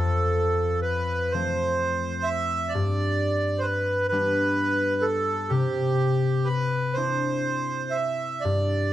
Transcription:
Already playing: harp F2 B3 D4, accordion A4
0.82 accordion B4
1.31 harp F3 A3 C4, accordion C5
2.23 accordion E5
2.69 accordion D5
2.75 harp G2
3.59 accordion B4 C5
4.08 harp G3, accordion B4
4.12 harp B3 D4
5.02 accordion A4
5.49 harp C3, accordion G4
6.45 accordion B4
6.93 harp C4 D4, accordion C5
6.98 harp E4
7.91 accordion E5
8.41 harp G2, accordion D5

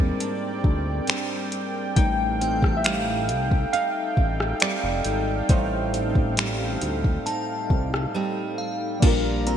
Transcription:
Already playing: analog synth bass D#2, nylon-string guitar G#2 G3 C4 D4, synth keys G3 A#3 C4 D4 G#4 A#4, analog synth pad C4 A#4 D5 G5
0.20 nylon-string guitar D4, closed hi-hat
0.64 analog synth bass D2, kick
1.07 nylon-string guitar G3 C4 D4, finger snap, closed hi-hat
1.52 closed hi-hat
1.96 analog synth bass A1, synth keys G3 A3 D#4 G5, analog synth pad D#4 A4 F5, nylon-string guitar D#4, kick, closed hi-hat
2.41 nylon-string guitar C4, synth bell G5, closed hi-hat
2.62 kick, cross-stick
2.77 synth keys E5
2.84 nylon-string guitar G3 C4 D#4, synth keys F5, finger snap, closed hi-hat
3.29 analog synth bass C2, closed hi-hat
3.51 kick
3.73 nylon-string guitar D#4, synth keys F5, closed hi-hat
4.17 analog synth bass A1, kick
4.40 cross-stick
4.60 nylon-string guitar G3 C4 D#4, synth keys D5, finger snap, closed hi-hat
4.84 analog synth bass F1
5.04 analog synth bass G#1, closed hi-hat
5.49 analog synth bass A1, nylon-string guitar A2 D#4, synth keys G3 A3 D#4 C5, kick, closed hi-hat
5.94 nylon-string guitar C4, closed hi-hat
6.15 kick
6.37 nylon-string guitar G3 C4 D#4, finger snap, closed hi-hat
6.81 analog synth bass D2, closed hi-hat
7.04 kick
7.26 nylon-string guitar D#4, synth bell A5, closed hi-hat
7.70 analog synth bass C2, kick
7.94 cross-stick
8.14 nylon-string guitar G3 C4 D#4
8.58 synth bell F5
9.00 analog synth bass A#1, nylon-string guitar A#2, synth keys G3 A#3 D4, analog synth pad G4 D5 F5 A#5, kick, closed hi-hat, crash
9.05 synth keys F4 A#4
9.47 nylon-string guitar C4, synth bell A#5, closed hi-hat

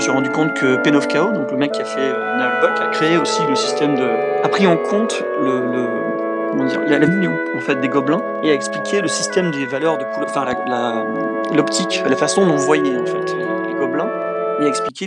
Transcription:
Already playing: bassoon A2, french horn A3, clarinet C#4, flute C#5, oboe F5
0.12 clarinet D4
0.36 clarinet C#4
0.60 french horn B3, clarinet D4, flute D5
1.17 french horn A3
1.70 bassoon A2, french horn A3, clarinet B4, flute E5, oboe E5
2.21 flute F#5
2.69 bassoon C#2, flute G#5
3.16 clarinet A4, flute A5
3.62 bassoon D2, french horn B3, clarinet G#4, oboe D5, flute F#5
4.12 french horn B3
4.57 bassoon F#2, oboe C#5, flute E5
5.08 clarinet F#4, flute D5
5.58 bassoon E2, french horn A3, clarinet E4, oboe C#5, flute E5
6.61 oboe B4
7.68 bassoon E2, french horn G#3, oboe C#5, flute E5
8.78 bassoon G#2
9.30 oboe B4
9.83 bassoon A2, french horn A3, oboe C#5, flute E5
10.39 flute F#5
10.90 french horn A3, clarinet E4, flute E5
11.40 french horn G#3
11.90 french horn F#3, clarinet F#4
12.91 french horn E3, oboe C#5, flute E5
13.45 french horn F#3, clarinet E4
14.00 bassoon A2, french horn F3, clarinet A4, oboe D5
14.55 french horn F3

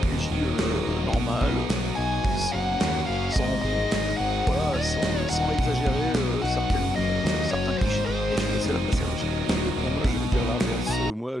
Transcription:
0.01 picked electric bass D#1, distorted electric guitar D#2, overdriven electric guitar D#2, tonewheel organ D#4 F#4 A#4 D#5, kick, open hi-hat
0.31 picked electric bass D#1, overdriven electric guitar D#3, distorted electric guitar F#3
0.58 picked electric bass D#1, distorted electric guitar D#3, overdriven electric guitar F#3, snare, open hi-hat
0.85 picked electric bass D#1, distorted electric guitar A#3, overdriven electric guitar D#4
1.13 picked electric bass B1, distorted electric guitar B2, overdriven electric guitar B2, tonewheel organ D#4 F#4 B4 D#5, kick, open hi-hat
1.41 picked electric bass B1, overdriven electric guitar B3, distorted electric guitar D#4, kick
1.69 picked electric bass B1, overdriven electric guitar F#3, distorted electric guitar B3, snare, open hi-hat
1.95 picked electric bass B1, overdriven electric guitar D#4, distorted electric guitar F#4, lead electric guitar G#5
2.25 picked electric bass F#1, overdriven electric guitar F#2, distorted electric guitar F#2, tonewheel organ C#4 F#4 A#4 C#5, kick, open hi-hat
2.52 picked electric bass F#1, overdriven electric guitar F#3, distorted electric guitar A#3, lead electric guitar F#5
2.80 picked electric bass D#2, distorted electric guitar F#3, overdriven electric guitar A#3, snare, open hi-hat
3.06 picked electric bass F#1, distorted electric guitar C#4, overdriven electric guitar F#4, lead electric guitar F5
3.33 picked electric bass G#1, distorted electric guitar G#2, overdriven electric guitar G#2, tonewheel organ D#4 G#4 C5 D#5, lead electric guitar D#5, kick, open hi-hat
3.61 picked electric bass G#1, overdriven electric guitar G#3, distorted electric guitar C4, lead electric guitar D#5
3.91 picked electric bass G#1, overdriven electric guitar D#3, distorted electric guitar G#3, snare, open hi-hat
4.17 picked electric bass G#1, overdriven electric guitar C4, distorted electric guitar D#4, lead electric guitar F#5
4.46 picked electric bass D#1, overdriven electric guitar D#2, distorted electric guitar D#2, tonewheel organ D#4 F#4 A#4 D#5, kick, open hi-hat
4.74 picked electric bass D#1, overdriven electric guitar D#3, distorted electric guitar F#3, lead electric guitar D#5
5.02 picked electric bass D#1, distorted electric guitar D#3, overdriven electric guitar F#3, snare, open hi-hat
5.20 lead electric guitar C#5
5.30 picked electric bass D#1, distorted electric guitar A#3, overdriven electric guitar D#4, lead electric guitar F#5
5.59 picked electric bass B1, distorted electric guitar B2, overdriven electric guitar B2, tonewheel organ D#4 F#4 B4 D#5, kick, open hi-hat
5.86 picked electric bass B1, overdriven electric guitar B3, distorted electric guitar D#4, kick
6.14 picked electric bass B1, overdriven electric guitar F#3, distorted electric guitar B3, snare, open hi-hat
6.42 picked electric bass B1, overdriven electric guitar D#4, distorted electric guitar F#4, lead electric guitar F#5, snare
6.70 picked electric bass F#1, distorted electric guitar F#2, overdriven electric guitar F#2, tonewheel organ C#4 F#4 A#4 C#5, kick, open hi-hat
6.96 picked electric bass F#1, overdriven electric guitar F#3, distorted electric guitar A#3, lead electric guitar D#5
7.24 picked electric bass D#2, distorted electric guitar F#3, overdriven electric guitar A#3, snare, open hi-hat
7.51 picked electric bass F#1, overdriven electric guitar F#4, lead electric guitar C#5
7.55 distorted electric guitar C#4
7.78 picked electric bass G#1, tonewheel organ D#4 G#4 C5 D#5, lead electric guitar C5, kick, open hi-hat
7.82 distorted electric guitar G#2, overdriven electric guitar G#2
8.06 picked electric bass G#1, distorted electric guitar C4, lead electric guitar C5
8.11 overdriven electric guitar G#3
8.36 picked electric bass G#1, overdriven electric guitar D#3, distorted electric guitar G#3, snare, open hi-hat
8.64 picked electric bass F1, overdriven electric guitar C4, distorted electric guitar D#4, snare
8.92 picked electric bass D#1, distorted electric guitar D#2, overdriven electric guitar D#2, tonewheel organ D#4 F#4 A#4 D#5, kick, open hi-hat
9.21 picked electric bass D#1, overdriven electric guitar D#3, distorted electric guitar F#3
9.49 picked electric bass D#1, distorted electric guitar D#3, overdriven electric guitar F#3, snare, open hi-hat
9.76 picked electric bass D#1, distorted electric guitar A#3, overdriven electric guitar D#4
10.04 picked electric bass B1, distorted electric guitar B2, overdriven electric guitar B2, tonewheel organ D#4 F#4 B4 D#5, kick, open hi-hat
10.32 picked electric bass B1, overdriven electric guitar B3, distorted electric guitar D#4, kick
10.60 picked electric bass B1, overdriven electric guitar F#3, distorted electric guitar B3, snare, open hi-hat
10.87 picked electric bass B1, overdriven electric guitar D#4, distorted electric guitar F#4, lead electric guitar A#5, snare

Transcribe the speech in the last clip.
PJ normal, sans, sans voilà, sans, sans exagérer euh, certaines, euh, certains clichés. Et je vais laisser la place à Rachel. Eh, bien, moi, je vais dire l'inverse. Euh, moi,